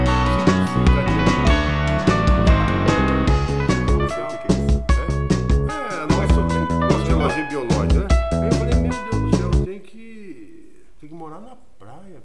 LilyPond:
<<
  \new Staff \with { instrumentName = "Synth bell" } { \time 4/4 \key gis \phrygian \tempo 4 = 149 cis''2.~ cis''8 e''8~ | e''2 dis''4 b'4 | \key cis \phrygian r1 | r1 |
r1 | r1 | }
  \new Staff \with { instrumentName = "Clean electric guitar" } { \time 4/4 \key gis \phrygian a'8 b'8 cis''4 b'8. b'8. cis''8~ | cis''4 d''4 bis'4 gis'4 | \key cis \phrygian gis'8. b'16 cis''8. d''16 e''2 | cis''2 gis'4 b'4 |
b'8. d''16 e''8. fis''16 gis''2 | e''2 b'4 r4 | }
  \new Staff \with { instrumentName = "Clean electric guitar" } { \time 4/4 \key gis \phrygian <fis b cis' fis'>4 <fis b cis' fis'>4. <b cis' fis'>8 <fis b cis' fis'>8 <a d' fis'>8 | <a d' fis'>4 <a d' fis'>4 <dis gis bis fis'>8 <gis bis fis'>8 <dis gis bis fis'>8 <gis bis fis'>8 | \key cis \phrygian r1 | r1 |
r1 | r1 | }
  \new Staff \with { instrumentName = "Overdriven electric guitar" } { \clef bass \time 4/4 \key gis \phrygian b,8 fis8 b,8 fis8 cis'8 b8 cis'8 d8 | d8 fis8 d8 fis8 gis,8 bis8 dis'8 bis8 | \key cis \phrygian r1 | r1 |
r1 | r1 | }
  \new Staff \with { instrumentName = "Picked electric bass" } { \clef bass \time 4/4 \key gis \phrygian b,,4 fis,8 r16 b,,8. gis,,8. cis,16 d,8~ | d,4 a,,8 r16 a,,16 gis,,8 fis,,8. bis,,8. | \key cis \phrygian cis,8 cis,8 b,,8 cis,8 r4 b,,16 cis,8 r16 | r8 cis,8 b,,8 cis,8 r4 b,,16 d,16 e,8~ |
e,8 e,8 cis,8 e,8 r4 cis,16 e,8 r16 | r8 e,8 cis,8 e,8 r8 gis,,8 b,,8 cis,8 | }
  \new DrumStaff \with { instrumentName = "Drums" } \drummode { \time 4/4 cymc8 cymr16 sn16 <cymr sn>8 cymr8 <bd cymr>8 <cymr sn>8 <cymr sn>8 <cymc bd>8 | r8 cymr16 sn16 <cymr sn>8 <bd cymr>8 <bd cymr>8 cymr8 <cymr sn>8 cymr8 | <cymc bd>8 hh8 <hh sn>8 <hh bd>8 hh8 hh8 <hh sn>8 <hh bd>8 | <hh bd>8 hh8 <hh sn>8 <hh bd>8 hh8 <hh sn>8 <hh sn>8 <hh bd>8 |
hh8 hh8 <hh sn>8 <hh bd>8 hh8 hh8 <hh sn>8 <hh bd>8 | <hh bd>8 hh8 <hh sn>8 <hh bd>8 hh8 hh8 <hh sn>8 <hh bd>8 | }
>>